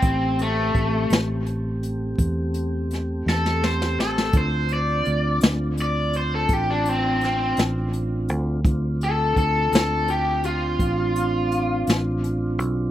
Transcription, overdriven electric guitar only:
X:1
M:12/8
L:1/16
Q:3/8=56
K:Ddor
V:1 name="Overdriven electric guitar"
C2 A,4 z12 A2 c2 A2 | c2 d4 z2 d2 c A G D C2 C2 z6 | z2 A2 A2 A2 G2 F8 z6 |]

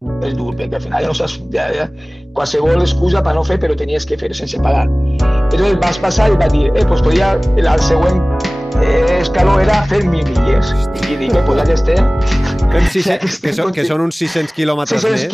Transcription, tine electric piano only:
X:1
M:4/4
L:1/16
Q:"Swing 16ths" 1/4=93
K:Bdor
V:1 name="Tine electric piano"
[B,,B,DAc]16 | [C,B,^DEGc]12 [C,B,=D^Ec]4 | [B,,B,DAc]4- [B,,B,DAc] z [B,,B,DAd]3 z [B,,B,DA^AB]4- [B,,B,D=A^AB] z | [C,B,EGc]2 z [C,B,EGB]2 z [C,B,EGBc]3 z [C,B,EGe]2 z2 [C,C^EBd]2 |
[F,CGAe]4- [F,CGAe] z [F,CGAe]3 z [F,CGAe]4 [F,CG^A^de]2 |]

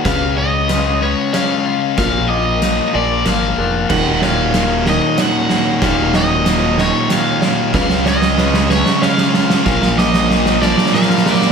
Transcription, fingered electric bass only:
X:1
M:3/4
L:1/8
Q:1/4=94
K:Ebm
V:1 name="Fingered electric bass" clef=bass
D,,4 z2 | B,,,3 B,,, A,,, F,,, | E,,,4 z2 | E,,,4 z2 |
D,,4 z2 | B,,,4 z2 |]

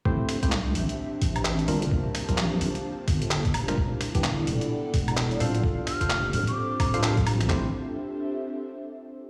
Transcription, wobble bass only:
X:1
M:4/4
L:1/16
Q:"Swing 16ths" 1/4=129
K:Aphr
V:1 name="Wobble bass" clef=bass
A,,, z2 C,,3 A,,, z3 A,,,4 G,,,2 | G,,, z2 B,,,3 G,,, z3 G,,,4 F,,,2 | E,,, z2 G,,,3 E,,, z3 E,,,4 D,,,2 | D,,, z2 F,,,3 D,,, z3 D,,,4- D,,, D,, |
A,,,2 z12 z2 |]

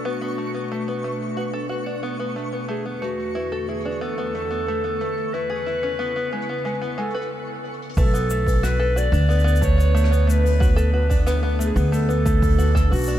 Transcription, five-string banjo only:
X:1
M:4/4
L:1/16
Q:1/4=91
K:Bdor
V:1 name="Five-string banjo"
B, B, A, B, A, B, A,2 F A F D B, B, A, B, | A, B, A,2 E A E D B, B, A, B, A, B, A,2 | E G E C B, B, G, B, G, B, G, B z4 | A, B, A,2 F A F D B, B, A, B, A, B, A,2 |
F A F D B, B, A, B, A, B, A,2 F A F D |]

